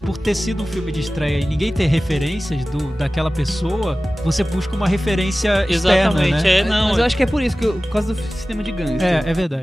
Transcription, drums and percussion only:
0.04 kick
0.25 closed hi-hat, claves
0.38 closed hi-hat
0.59 closed hi-hat, claves, shaker
0.73 snare, closed hi-hat
0.94 closed hi-hat
1.07 closed hi-hat, claves
1.28 kick, closed hi-hat
1.35 kick
1.41 kick, closed hi-hat, claves
1.52 kick
1.63 closed hi-hat
1.76 kick, closed hi-hat, shaker
1.97 kick, closed hi-hat, claves, shaker
2.10 snare, closed hi-hat
2.16 closed hi-hat
2.21 closed hi-hat
2.27 closed hi-hat
2.32 closed hi-hat, claves
2.45 closed hi-hat
2.66 closed hi-hat
2.79 closed hi-hat
3.01 closed hi-hat, claves
3.35 closed hi-hat, shaker
3.48 snare, closed hi-hat, claves
3.70 closed hi-hat
3.83 closed hi-hat, claves
4.04 kick, closed hi-hat
4.17 closed hi-hat
4.39 closed hi-hat, claves
4.42 closed hi-hat
4.45 closed hi-hat
4.49 closed hi-hat
4.52 closed hi-hat
4.73 closed hi-hat, claves
4.86 snare, closed hi-hat
4.98 closed hi-hat
5.08 closed hi-hat
5.09 closed hi-hat
5.21 closed hi-hat, claves
5.42 closed hi-hat, shaker
5.55 kick, closed hi-hat, claves
5.77 closed hi-hat
6.11 closed hi-hat, claves, shaker
6.18 closed hi-hat
6.24 snare
6.46 closed hi-hat, claves
6.59 closed hi-hat
6.80 kick, closed hi-hat
6.93 kick, closed hi-hat, claves
7.15 closed hi-hat
7.28 kick, closed hi-hat, claves, shaker
7.49 kick, closed hi-hat, shaker
7.62 snare, closed hi-hat
7.84 closed hi-hat, claves
7.97 closed hi-hat
8.18 closed hi-hat, claves
8.31 closed hi-hat
8.53 closed hi-hat
8.66 claves
8.87 closed hi-hat, shaker
9.00 snare, closed hi-hat, claves
9.21 closed hi-hat
9.35 closed hi-hat

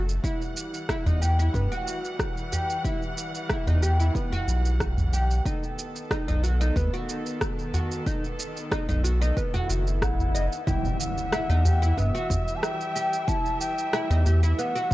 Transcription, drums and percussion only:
0.09 shaker
0.24 kick, shaker
0.42 shaker
0.57 shaker
0.74 shaker
0.89 kick, cross-stick, shaker
1.06 udu, shaker
1.22 shaker
1.40 shaker
1.54 kick, shaker
1.72 shaker
1.88 shaker
2.05 shaker
2.19 kick, cross-stick, shaker
2.37 shaker
2.53 udu, shaker
2.70 shaker
2.85 kick, shaker
3.02 shaker
3.18 shaker
3.35 shaker
3.50 kick, cross-stick, shaker
3.67 udu, shaker
3.83 shaker
4.00 shaker
4.15 kick, shaker
4.32 udu, shaker
4.48 shaker
4.65 shaker
4.80 kick, cross-stick, shaker
4.97 udu, shaker
5.13 shaker
5.31 shaker
5.46 kick, shaker
5.63 shaker
5.79 shaker
5.96 shaker
6.11 kick, cross-stick, shaker
6.28 udu, shaker
6.44 shaker
6.61 shaker
6.76 kick, shaker
6.94 shaker
7.09 shaker
7.26 shaker
7.41 kick, cross-stick, shaker
7.59 shaker
7.74 udu, shaker
7.92 shaker
8.06 kick, shaker
8.24 shaker
8.40 shaker
8.57 shaker
8.72 kick, cross-stick, shaker
8.89 udu, shaker
9.05 shaker
9.22 shaker
9.37 kick, shaker
9.55 udu, shaker
9.70 shaker
9.87 shaker
10.02 kick, cross-stick, shaker
10.18 udu, shaker
10.35 shaker
10.52 shaker
10.67 kick, shaker
10.85 shaker
11.00 shaker
11.18 shaker
11.33 cross-stick, shaker
11.50 shaker
11.66 udu, shaker
11.83 shaker
11.98 kick, shaker
12.15 shaker
12.30 kick, udu, shaker
12.48 shaker
12.63 cross-stick, shaker
12.81 shaker
12.96 shaker
13.13 shaker
13.28 kick, shaker
13.46 shaker
13.61 shaker
13.78 shaker
13.93 cross-stick, shaker
14.11 shaker
14.26 udu, shaker
14.44 shaker
14.59 shaker
14.76 shaker

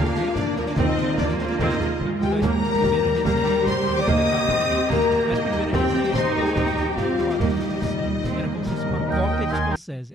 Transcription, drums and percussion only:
0.05 snare
0.15 snare
0.36 concert bass drum, snare
0.56 snare
0.66 snare
0.76 concert bass drum, snare
0.97 snare
1.18 concert bass drum, snare
1.29 snare
1.39 snare
1.59 concert bass drum, snare
1.70 snare
1.80 snare
2.01 concert bass drum
2.21 snare
2.42 concert bass drum, snare, crash
2.63 snare
2.74 snare
2.84 concert bass drum, snare
3.15 snare
3.25 concert bass drum, snare
3.36 snare
3.46 snare
3.66 concert bass drum, snare
3.87 snare
3.97 snare
4.07 concert bass drum, snare
4.28 snare
4.48 concert bass drum, snare
4.59 snare
4.70 snare
4.90 concert bass drum, snare
5.00 snare
5.10 snare
5.31 concert bass drum
5.52 snare
5.73 concert bass drum, snare
5.93 snare
6.03 snare
6.14 concert bass drum, snare
6.45 snare
6.56 concert bass drum, snare
6.66 snare
6.76 snare
6.97 concert bass drum, snare
7.18 snare
7.29 snare
7.40 concert bass drum, snare
7.82 concert bass drum, snare
8.24 concert bass drum, snare
8.66 concert bass drum, snare

